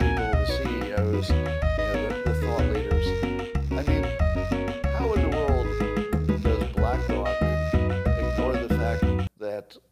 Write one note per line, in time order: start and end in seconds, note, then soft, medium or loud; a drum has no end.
0.00 0.27 A#1 medium
0.00 0.17 C#4 medium
0.00 0.17 F#4 medium
0.00 0.18 A#4 medium
0.00 0.19 G#5 loud
0.00 bombo low medium
0.00 bombo rim medium
0.00 high conga medium
0.00 high timbale medium
0.00 low timbale medium
0.00 short guiro medium
0.17 0.35 F#5 loud
0.17 bombo rim medium
0.17 high timbale medium
0.17 short guiro medium
0.33 0.85 B1 medium
0.33 0.51 D#5 medium
0.33 bombo low medium
0.33 bombo rim medium
0.33 high timbale medium
0.33 long guiro medium
0.48 0.54 D#4 medium
0.48 0.55 F#4 soft
0.48 0.55 B4 medium
0.48 0.65 C#5 loud
0.64 0.82 D#4 medium
0.64 0.82 F#4 medium
0.64 0.82 B4 medium
0.64 0.95 B4 medium
0.64 bombo rim medium
0.64 high conga medium
0.64 high timbale medium
0.64 short guiro medium
0.81 bombo rim medium
0.81 high conga medium
0.81 high timbale medium
0.81 short guiro medium
0.97 1.23 F#2 medium
0.97 bombo rim medium
0.97 high timbale medium
0.97 long guiro medium
1.13 1.19 D#4 medium
1.13 1.19 F#4 medium
1.13 1.19 B4 medium
1.22 1.31 D#5 medium
1.29 1.55 D#2 medium
1.29 1.46 D#4 medium
1.29 1.46 F#4 medium
1.29 1.47 B4 medium
1.29 1.63 C#5 medium
1.29 bombo low medium
1.29 bombo rim medium
1.29 high conga medium
1.29 high timbale medium
1.29 short guiro medium
1.46 bombo rim medium
1.46 high timbale medium
1.46 short guiro medium
1.62 2.14 G#1 medium
1.62 1.78 D#5 loud
1.62 bombo low medium
1.62 bombo rim medium
1.62 high timbale medium
1.62 long guiro medium
1.78 1.83 D#4 medium
1.78 1.84 G#4 medium
1.78 1.84 B4 medium
1.78 1.96 D#5 loud
1.94 2.11 D#4 medium
1.94 2.11 G#4 medium
1.94 2.11 A#4 medium
1.94 2.10 C#5 medium
1.94 bombo rim medium
1.94 high conga medium
1.94 high timbale medium
1.94 short guiro medium
2.10 2.44 B4 medium
2.10 bombo rim medium
2.10 high conga medium
2.10 high timbale medium
2.10 short guiro medium
2.26 2.52 D#2 medium
2.26 bombo rim medium
2.26 high timbale medium
2.26 long guiro medium
2.42 2.48 D#4 medium
2.42 2.48 G#4 medium
2.42 2.59 G#4 medium
2.42 2.48 B4 medium
2.58 2.85 B1 medium
2.58 2.75 D#4 medium
2.58 2.75 G#4 medium
2.58 2.74 B4 medium
2.58 2.76 C#5 medium
2.58 bombo low medium
2.58 bombo rim medium
2.58 high conga medium
2.58 high timbale medium
2.58 low timbale medium
2.58 short guiro medium
2.75 3.67 A#4 loud
2.75 bombo rim medium
2.75 high timbale medium
2.75 short guiro medium
2.91 3.42 F#1 medium
2.91 bombo low medium
2.91 bombo rim medium
2.91 high timbale medium
2.91 long guiro medium
3.06 3.12 C#4 medium
3.06 3.12 F#4 soft
3.06 3.12 A#4 medium
3.22 3.40 C#4 medium
3.22 3.40 F#4 medium
3.22 3.40 A#4 medium
3.22 bombo rim medium
3.22 high conga medium
3.22 high timbale medium
3.22 short guiro medium
3.39 bombo rim medium
3.39 high timbale medium
3.39 short guiro medium
3.55 3.81 C#2 medium
3.55 bombo rim medium
3.55 high timbale medium
3.55 long guiro medium
3.71 3.77 C#4 medium
3.71 3.77 F#4 medium
3.71 3.77 A#4 medium
3.87 4.13 A#1 medium
3.87 4.05 C#4 medium
3.87 4.04 F#4 medium
3.87 4.05 A#4 medium
3.87 4.17 C#5 medium
3.87 bombo low medium
3.87 bombo rim medium
3.87 high conga medium
3.87 high timbale medium
3.87 short guiro medium
4.03 bombo rim medium
4.03 high timbale medium
4.03 short guiro medium
4.19 4.71 F#1 medium
4.19 4.35 D#5 loud
4.19 bombo low medium
4.19 bombo rim medium
4.19 high timbale medium
4.19 long guiro medium
4.35 4.41 C#4 medium
4.35 4.41 F#4 medium
4.35 4.42 A#4 medium
4.35 4.54 D#5 medium
4.51 4.68 C#4 medium
4.51 4.68 F#4 medium
4.51 4.69 A#4 medium
4.51 4.84 C#5 medium
4.51 bombo rim medium
4.51 high conga medium
4.51 high timbale medium
4.51 short guiro medium
4.68 bombo rim medium
4.68 high conga medium
4.68 high timbale medium
4.68 short guiro medium
4.84 5.09 C#2 medium
4.84 4.99 C#5 loud
4.84 bombo rim medium
4.84 high timbale medium
4.84 long guiro medium
5.00 5.06 C#4 medium
5.00 5.06 F#4 medium
5.00 5.06 A#4 medium
5.00 5.15 A#4 medium
5.16 5.42 A#1 medium
5.16 5.33 C#4 medium
5.16 5.33 F#4 medium
5.16 5.33 G#4 medium
5.16 5.31 C#5 medium
5.16 bombo low medium
5.16 bombo rim medium
5.16 high conga medium
5.16 high timbale medium
5.16 short guiro medium
5.32 5.48 D#5 medium
5.32 bombo rim medium
5.32 high timbale medium
5.32 short guiro medium
5.48 6.00 G#1 medium
5.48 6.41 G#4 medium
5.48 bombo low medium
5.48 bombo rim medium
5.48 high conga medium
5.48 high timbale medium
5.48 long guiro medium
5.64 5.70 D#4 medium
5.64 5.70 G#4 medium
5.64 5.71 B4 medium
5.80 5.97 D#4 medium
5.80 5.98 G#4 medium
5.80 5.98 B4 medium
5.80 bombo rim medium
5.80 low conga medium
5.80 high timbale medium
5.80 short guiro medium
5.97 bombo rim medium
5.97 low conga medium
5.97 high timbale medium
5.97 short guiro medium
6.13 6.38 D#2 medium
6.13 bombo rim medium
6.13 low conga medium
6.13 high timbale medium
6.13 long guiro medium
6.29 6.34 D#4 medium
6.29 6.35 G#4 medium
6.29 6.35 B4 medium
6.29 low conga medium
6.29 low timbale medium
6.44 6.71 B1 medium
6.44 6.62 D#4 medium
6.44 6.62 G#4 medium
6.44 6.62 B4 medium
6.44 bombo low medium
6.44 bombo rim medium
6.44 low conga medium
6.44 low timbale medium
6.44 short guiro medium
6.61 bombo rim medium
6.61 low conga medium
6.61 low timbale medium
6.61 short guiro medium
6.77 6.90 B1 medium
6.77 7.07 B4 medium
6.77 bombo low medium
6.77 bombo rim medium
6.77 cowbell medium
6.77 low conga medium
6.77 long guiro medium
6.93 7.32 B1 medium
6.93 6.99 D#4 medium
6.93 6.99 F#4 medium
6.93 6.99 B4 medium
7.09 7.20 D#4 medium
7.09 7.21 F#4 medium
7.09 7.21 A#4 medium
7.09 7.16 C#5 medium
7.09 bombo rim medium
7.09 high conga medium
7.09 short guiro medium
7.25 7.86 D#5 loud
7.25 bombo rim medium
7.25 short guiro medium
7.41 7.67 D#2 medium
7.41 7.52 D#4 medium
7.41 7.53 F#4 medium
7.41 7.53 G#4 medium
7.41 bombo rim medium
7.41 cowbell medium
7.41 low conga medium
7.41 long guiro medium
7.73 8.00 F#2 medium
7.73 7.90 D#4 medium
7.73 7.90 F#4 medium
7.73 7.91 B4 medium
7.73 bombo low medium
7.73 bombo rim medium
7.73 high conga medium
7.73 low conga medium
7.73 low timbale medium
7.73 short guiro medium
7.89 8.07 B4 medium
7.89 bombo rim medium
7.89 short guiro medium
8.05 8.19 B1 medium
8.05 8.54 D#5 loud
8.05 bombo low medium
8.05 bombo rim medium
8.05 cowbell loud
8.05 low conga medium
8.05 long guiro medium
8.22 8.60 B1 medium
8.22 8.27 D#4 medium
8.22 8.28 F#4 medium
8.22 8.28 B4 medium
8.37 8.49 D#4 medium
8.37 8.49 F#4 medium
8.37 8.50 B4 medium
8.37 bombo rim medium
8.37 high conga medium
8.37 short guiro medium
8.54 8.61 C#5 medium
8.54 bombo rim medium
8.54 high conga medium
8.54 short guiro medium
8.70 8.96 D#2 medium
8.70 8.81 D#4 medium
8.70 8.82 F#4 medium
8.70 9.15 B4 medium
8.70 8.82 B4 medium
8.70 bombo rim medium
8.70 cowbell medium
8.70 low conga medium
8.70 long guiro medium
9.02 9.27 F#2 medium
9.02 9.19 D#4 medium
9.02 9.19 F#4 medium
9.02 9.19 B4 medium
9.02 bombo low medium
9.02 bombo rim medium
9.02 high conga medium
9.02 low conga medium
9.02 short guiro medium
9.19 bombo rim medium
9.19 short guiro medium